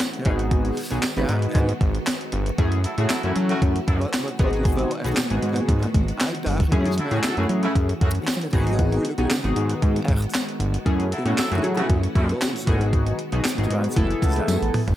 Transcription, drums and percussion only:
0.00 snare, closed hi-hat, tambourine
0.13 closed hi-hat
0.25 kick, closed hi-hat
0.39 closed hi-hat
0.51 kick, closed hi-hat
0.65 closed hi-hat
0.77 closed hi-hat
0.91 closed hi-hat
1.03 snare, clap, closed hi-hat, tambourine
1.17 closed hi-hat
1.29 closed hi-hat
1.42 closed hi-hat
1.55 kick, closed hi-hat
1.69 closed hi-hat
1.81 kick, closed hi-hat
1.95 closed hi-hat
2.07 snare, clap, closed hi-hat, tambourine
2.21 closed hi-hat
2.32 closed hi-hat
2.46 closed hi-hat
2.58 kick, closed hi-hat
2.72 closed hi-hat
2.84 closed hi-hat
2.98 closed hi-hat
3.09 snare, clap, closed hi-hat, tambourine
3.23 closed hi-hat
3.36 closed hi-hat
3.49 closed hi-hat
3.62 kick, closed hi-hat
3.76 closed hi-hat
3.88 kick, closed hi-hat
4.01 closed hi-hat
4.13 snare, clap, closed hi-hat, tambourine
4.28 closed hi-hat
4.39 kick, closed hi-hat
4.53 closed hi-hat
4.65 kick, closed hi-hat
4.79 closed hi-hat
4.91 closed hi-hat
5.04 closed hi-hat
5.16 snare, clap, closed hi-hat, tambourine
5.30 closed hi-hat
5.42 closed hi-hat
5.56 closed hi-hat
5.69 kick, closed hi-hat
5.83 closed hi-hat
5.94 kick, closed hi-hat
6.08 closed hi-hat
6.20 snare, clap, closed hi-hat, tambourine
6.35 closed hi-hat
6.46 open hi-hat
6.60 kick, closed hi-hat
6.72 kick, closed hi-hat
6.85 closed hi-hat
6.98 closed hi-hat
7.11 closed hi-hat
7.23 snare, clap, closed hi-hat, tambourine
7.37 closed hi-hat
7.49 closed hi-hat
7.63 closed hi-hat
7.75 kick, closed hi-hat
7.89 closed hi-hat
8.01 kick, closed hi-hat
8.15 closed hi-hat
8.27 snare, clap, closed hi-hat, tambourine
8.41 closed hi-hat
8.53 kick, closed hi-hat
8.67 closed hi-hat
8.79 kick, closed hi-hat
8.92 closed hi-hat
9.05 closed hi-hat
9.18 closed hi-hat
9.30 snare, clap, closed hi-hat, tambourine
9.44 closed hi-hat
9.56 closed hi-hat
9.69 closed hi-hat
9.82 kick, closed hi-hat
9.96 closed hi-hat
10.08 kick, closed hi-hat
10.22 closed hi-hat
10.34 snare, clap, closed hi-hat, tambourine
10.49 closed hi-hat
10.60 closed hi-hat
10.74 closed hi-hat
10.86 kick, closed hi-hat
11.00 closed hi-hat
11.12 closed hi-hat
11.26 closed hi-hat
11.38 snare, clap, closed hi-hat, tambourine
11.52 closed hi-hat
11.64 closed hi-hat
11.77 closed hi-hat
11.90 kick, closed hi-hat
12.03 closed hi-hat
12.15 kick, closed hi-hat
12.29 closed hi-hat
12.41 snare, clap, closed hi-hat, tambourine
12.56 closed hi-hat
12.67 kick, closed hi-hat
12.81 closed hi-hat
12.93 kick, closed hi-hat
13.06 closed hi-hat
13.19 closed hi-hat
13.32 closed hi-hat
13.44 snare, clap, closed hi-hat, tambourine
13.58 closed hi-hat
13.70 closed hi-hat
13.84 closed hi-hat
13.96 kick, closed hi-hat
14.11 closed hi-hat
14.22 kick, closed hi-hat
14.36 closed hi-hat
14.48 closed hi-hat, high tom, tambourine
14.62 closed hi-hat
14.74 mid tom, open hi-hat
14.88 closed hi-hat, floor tom

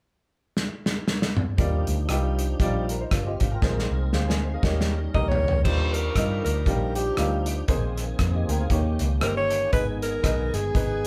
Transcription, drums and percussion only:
0.57 snare
0.86 snare
1.08 snare
1.22 snare
1.37 mid tom
1.58 kick, closed hi-hat
1.87 closed hi-hat
2.09 cross-stick, closed hi-hat
2.39 closed hi-hat
2.60 kick, closed hi-hat
2.89 closed hi-hat
3.11 kick, cross-stick, closed hi-hat
3.40 kick, closed hi-hat
3.62 kick, snare
3.79 snare
4.13 snare
4.30 snare
4.63 kick, snare
4.81 snare
5.14 kick, floor tom
5.32 floor tom
5.48 floor tom
5.65 kick, crash
5.94 cross-stick, closed hi-hat
6.16 kick, cross-stick, closed hi-hat
6.46 cross-stick, closed hi-hat
6.66 kick, closed hi-hat
6.95 closed hi-hat
7.17 cross-stick, closed hi-hat
7.46 closed hi-hat
7.68 kick, closed hi-hat
7.97 cross-stick, closed hi-hat
8.19 kick, cross-stick, closed hi-hat
8.49 closed hi-hat
8.70 kick, closed hi-hat
8.99 closed hi-hat
9.21 cross-stick, closed hi-hat
9.50 closed hi-hat
9.73 kick, closed hi-hat
10.02 cross-stick, closed hi-hat
10.24 kick, cross-stick, closed hi-hat
10.54 cross-stick, closed hi-hat
10.75 kick, closed hi-hat

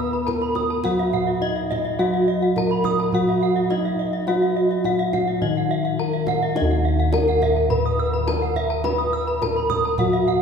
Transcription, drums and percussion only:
0.13 kendang slap
0.28 kendang high, kendang low
0.41 kendang slap
0.55 kendang high, kendang low
0.84 kendang low
0.99 kendang slap
1.13 kendang low
1.57 kendang slap
1.72 kendang high, kendang low
1.85 kendang slap
1.99 kendang high
2.14 kendang slap
2.42 kendang slap
2.56 kendang high, kendang low
2.84 kendang high, kendang low
2.99 kendang slap
3.13 kendang low
3.27 kendang slap
3.57 kendang slap
3.70 kendang high
3.85 kendang slap
4.13 kendang slap
4.27 kendang high
4.42 kendang slap
4.71 kendang slap
4.84 kendang high, kendang low
4.98 kendang slap
5.13 kendang high, kendang low
5.28 kendang slap
5.42 kendang low
5.56 kendang slap
5.84 kendang slap
6.12 kendang slap
6.27 kendang high, kendang low
6.41 kendang slap
6.56 kendang high
6.70 kendang slap
6.98 kendang slap
7.13 kendang high
7.28 kendang slap
7.42 kendang high, kendang low
7.56 kendang slap
7.70 kendang low
7.85 kendang slap
8.14 kendang slap
8.28 kendang high
8.42 kendang slap
8.56 kendang low
8.70 kendang slap
8.84 kendang high
8.99 kendang slap
9.28 kendang slap
9.42 kendang high, kendang low
9.56 kendang slap
9.70 kendang high, kendang low
9.84 kendang slap
9.98 kendang low
10.14 kendang slap
10.28 kendang low

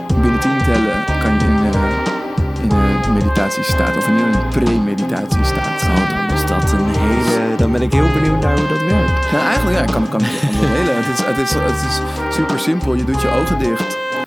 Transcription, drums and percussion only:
0.10 kick, closed hi-hat
0.43 closed hi-hat
0.60 kick, closed hi-hat
0.75 snare, clap, closed hi-hat
1.08 closed hi-hat
1.26 closed hi-hat
1.40 kick, closed hi-hat
1.58 closed hi-hat
1.73 kick, closed hi-hat
1.91 snare, closed hi-hat
2.06 snare, clap, closed hi-hat
2.38 kick, closed hi-hat
2.56 closed hi-hat
2.71 kick, closed hi-hat
3.04 closed hi-hat
3.21 kick, closed hi-hat
3.35 snare, clap, closed hi-hat
3.69 kick, closed hi-hat
3.87 closed hi-hat
4.01 closed hi-hat
4.19 closed hi-hat
4.33 closed hi-hat
4.52 closed hi-hat
4.66 snare, clap, closed hi-hat
4.98 closed hi-hat
5.17 closed hi-hat
5.31 kick, closed hi-hat
5.64 closed hi-hat
5.81 kick, closed hi-hat
5.96 snare, clap, closed hi-hat
6.29 closed hi-hat
6.47 closed hi-hat
6.62 kick, closed hi-hat
6.79 closed hi-hat
6.94 kick, closed hi-hat
7.12 snare, closed hi-hat
7.27 snare, clap, closed hi-hat
7.59 kick, closed hi-hat
7.77 closed hi-hat
7.92 kick, closed hi-hat
8.10 closed hi-hat
8.25 closed hi-hat
8.42 kick, closed hi-hat
8.57 snare, clap, closed hi-hat
8.76 closed hi-hat
8.90 kick, closed hi-hat
9.08 kick, closed hi-hat
9.23 closed hi-hat
9.40 snare, closed hi-hat
9.55 closed hi-hat
9.73 closed hi-hat
9.88 snare, clap, closed hi-hat
10.06 closed hi-hat
10.20 closed hi-hat
10.38 closed hi-hat
10.53 closed hi-hat, crash
10.86 closed hi-hat
11.03 closed hi-hat
11.18 snare, clap, closed hi-hat
11.51 closed hi-hat
11.69 closed hi-hat
11.83 closed hi-hat
12.01 closed hi-hat
12.16 closed hi-hat
12.34 snare, closed hi-hat
12.49 snare, clap, closed hi-hat
12.81 closed hi-hat
12.99 closed hi-hat
13.14 closed hi-hat
13.47 closed hi-hat
13.64 closed hi-hat
13.79 snare, clap, closed hi-hat
14.12 closed hi-hat

